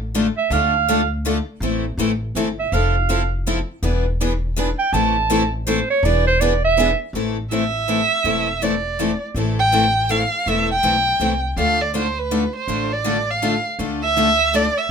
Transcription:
Already playing: A1
0.15 D3 A3 D4 F4 A4
0.37 E5
0.50 D2 D3 A3 D4 F4 A4 F5
0.89 D3 A3 D4 F4 A4
1.26 D3 A3 D4 F4 A4
1.60 A1 E3 A3 C4 E4 A4
1.97 A1 E3 A3 C4 E4 A4
2.35 G1 E3 A3 C4 E4 A4
2.59 E5
2.72 F1 F3 C4 E4 A4 F5
3.09 F3 C4 E4 A4
3.47 F3 C4 E4 A4
3.83 E1 E3 B3 D4 G#4 B4
4.21 E3 B3 D4 G#4 B4
4.58 E3 B3 D4 G#4 B4
4.79 G5
4.93 A1 E3 A3 C4 E4 A4 A5
5.31 E3 A3 C4 E4 A4
5.66 E3 A3 C4 E4 A4 C5
5.90 C#5
6.03 E1 E3 B3 D4 G#4 B4 D5
6.27 C5
6.41 E3 B3 D4 G#4 B4 D5
6.64 E5
6.77 E3 B3 D4 G#4 B4
7.13 A1 E3 A3 C4 E4 A4
7.51 E3 A3 C4 E4 A4 E5
7.88 E3 A3 C4 E4 A4
8.24 E1 E3 A3 C4 E4 A4
8.63 E3 A3 C4 E4 A4 D5
8.99 E3 A3 C4 E4 A4
9.35 A1 E3 A3 C4 E4 A4
9.59 G5
9.73 E3 A3 C4 E4 A4
10.10 E3 A3 C4 E4 A4 F5
10.46 E1 E3 A3 C4 E4 A4 E5
10.71 G5
10.83 B1 E3 A3 C4 E4 A4
11.20 C2 E3 A3 C4 E4 A4
11.57 D2 D3 A3 D4 F4 A4 F5
11.82 D5
11.95 D3 A3 D4 F4 A4 C5
12.19 B4
12.31 D3 A3 D4 F4 A4
12.56 C5
12.68 A1 D3 A3 D4 F4 A4
12.92 D5
13.05 D3 A3 D4 F4 A4
13.31 F5
13.42 D3 A3 D4 F4 A4
13.79 D2 D3 A3 D4 F4 A4
14.04 E5
14.16 D3 A3 D4 F4 A4
14.53 D3 A3 D4 F4 A4 D5
14.78 E5

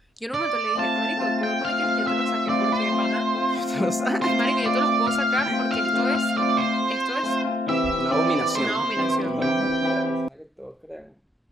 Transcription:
0.34 D5
0.75 A3 C4 F4
0.79 A5
0.96 C4 F4
1.17 A3 C4 F4
1.39 C4 F4
1.43 G5
1.60 A3 C4 F4
1.65 F5
1.81 A3 C4 F4
2.04 A3 C4 F4 E5
2.26 C4 F4
2.47 A3 C4 F4 D5
2.68 C4 F4
2.72 C5
2.91 A3 C4 F4
3.13 C4 F4
3.35 A3 C4 F4
3.56 A3 C4 F4
3.77 A3 C4 F4
4.00 C4 F4
4.20 A3 C4 F4 C5
4.43 C4 F4
4.63 A3 C4 F4 D5
4.85 C4 F4
5.08 F5
5.38 G5
5.50 A3 C4 F4
5.71 F4 F5
5.76 C4
5.93 A3 C4 F4
6.15 C4 F4 F5
6.36 A3 C4 F4 D5
6.57 F4 C5
6.62 C4
7.23 A3 C4 F4
7.45 C4 F4
7.67 E3 C4 E4 G4 E5
7.88 C4 E4 G4
8.10 E3 C4 E4 G4 D5
8.31 C4 E4 G4
8.55 C5
8.96 E3 C4 E4 G4
9.17 C4 E4 G4
9.39 E3 C4 E4 G4 G5
9.61 C4 E4 G4
9.82 E3 C4 E4 G4
10.04 C4 E4 G4

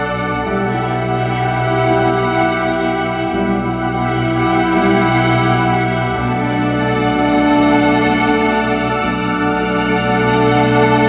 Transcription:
Already playing: B1 B2 D4 A4 D5 F#5
0.45 B1 B2 G3 E4 G4 E5 F#5
1.88 G3 E4
3.31 B1 B2 G3 E4 G4 E5 F#5
4.74 G3 E4
6.16 B1 B2 A3 D4 A4 D5 F#5 D6 E6
7.62 F6
9.02 B1 B2 A3 D4 A4 D5 F#5

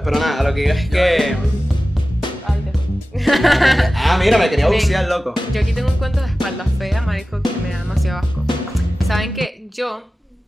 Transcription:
0.02 F1
0.14 snare, closed hi-hat
0.40 G1, kick, closed hi-hat
0.66 A1, kick, closed hi-hat
0.92 kick, closed hi-hat
1.19 snare, closed hi-hat
1.32 G1
1.44 C2, kick, open hi-hat
1.58 D2
1.71 G1, kick, closed hi-hat
1.97 kick, closed hi-hat
2.10 A#1
2.22 snare, closed hi-hat
2.49 D2, kick, closed hi-hat
2.74 muted fingered electric bass stroke, kick, closed hi-hat
2.88 G2
3.01 closed hi-hat
3.15 G1
3.27 snare, closed hi-hat
3.41 A#1
3.53 C2, open hi-hat
3.67 D2, closed hi-hat
3.79 G1, kick, closed hi-hat
4.05 kick, closed hi-hat
4.19 G1
4.31 snare, closed hi-hat
4.57 A#1, kick, closed hi-hat
4.83 D2, kick, closed hi-hat
5.10 closed hi-hat
5.36 snare, closed hi-hat
5.50 C2
5.62 A#1, kick, open hi-hat
5.76 C2, closed hi-hat
5.88 F1, kick, closed hi-hat
6.02 closed hi-hat
6.14 kick, closed hi-hat
6.28 G1
6.40 snare, closed hi-hat
6.66 C2, kick, closed hi-hat
6.92 muted fingered electric bass stroke, kick, closed hi-hat
7.06 F2
7.19 closed hi-hat
7.32 G1
7.45 snare, closed hi-hat
7.59 A1
7.71 G1, open hi-hat
7.84 A1
7.97 D2, kick, closed hi-hat
8.23 kick, closed hi-hat
8.37 D2
8.49 snare, closed hi-hat
8.75 F2, kick, closed hi-hat
9.01 F#2, kick, high tom
9.15 high tom
9.41 mid tom

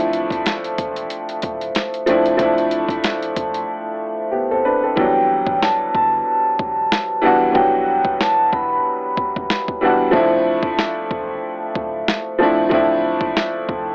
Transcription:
Already playing: D1 F3 A3 C4 D4 E4
0.00 closed hi-hat
0.13 closed hi-hat
0.30 F1, kick, closed hi-hat
0.46 snare, closed hi-hat
0.64 E1, closed hi-hat
0.78 E1, kick, closed hi-hat
0.96 closed hi-hat
1.10 closed hi-hat
1.29 closed hi-hat
1.42 D1, kick, closed hi-hat
1.61 closed hi-hat
1.75 snare, closed hi-hat
1.94 closed hi-hat
2.06 F3 A3 C4 D4, closed hi-hat
2.11 E4
2.26 D#1, closed hi-hat
2.37 D1 F3 A3 C4 D4, kick, closed hi-hat
2.41 E4
2.58 closed hi-hat
2.71 closed hi-hat
2.89 E1, kick, closed hi-hat
3.04 snare, closed hi-hat
3.23 F1, closed hi-hat
3.36 F1, kick, closed hi-hat
3.54 closed hi-hat
4.31 B3 G4
4.51 C4 A4
4.65 D4 B4
4.83 C4 A4
4.96 E1 E3 G3 B3 D4 G5, kick
5.00 F#3
5.47 A1, kick
5.63 A5, snare
5.81 G1
5.95 G1 A5, kick
6.59 E1, kick
6.92 snare
7.22 E3 G3 B3 D4
7.26 F#4
7.42 F1
7.51 E3 G3 B3 D4 G5
7.55 E1 F#3, kick
8.05 D1, kick
8.21 A5, snare
8.39 E1
8.52 E1 B5, kick
9.17 kick
9.36 E1, kick
9.50 snare
9.68 kick
9.81 D#1 E3 G3 B3 D4
9.85 F#4
10.11 D1 F3 A3 C4 D4, kick
10.16 E4
10.63 F1, kick
10.79 snare
10.97 E1
11.11 E1, kick
11.75 D1, kick
12.08 snare
12.38 F3 A3 C4 D4
12.43 E4
12.58 D#1
12.69 D1 F3 A3 C4 D4, kick
12.74 E4
13.21 E1, kick
13.37 snare
13.55 F1
13.69 F1, kick

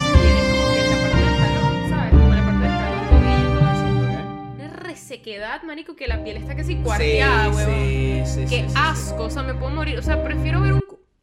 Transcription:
Already playing: F3 C4 D4 D5 D6
0.13 A#1 F3 G3 C5 C6, taiko
0.39 A#1 C4
0.64 A#1 F3 A#3
0.89 A#1 C4
1.12 A#1 F3 G3 A#4 A#5, taiko
1.38 A#1 C4, taiko mid
1.63 F3, taiko mid
1.87 A#1 C4, taiko mid
2.11 B1 D3 G3 D4 D5, taiko
2.37 B1 G3
2.61 B1 D3 D4 F4 F5
2.85 B1 G3 G4 G5
2.97 G#4 G#5
3.09 B1 D3 B3 G4 G5, taiko
3.36 B1 G3, taiko mid
3.60 G3 G4 G5, taiko mid
3.85 B1 G3, taiko mid
6.08 C2 C3 G3 D#4 C5 G5, taiko
6.83 taiko
7.09 G3 D#4
8.08 G3 D#4
9.07 G3 D#4
10.05 C2 C3 G3 D#4 C5 G5, taiko

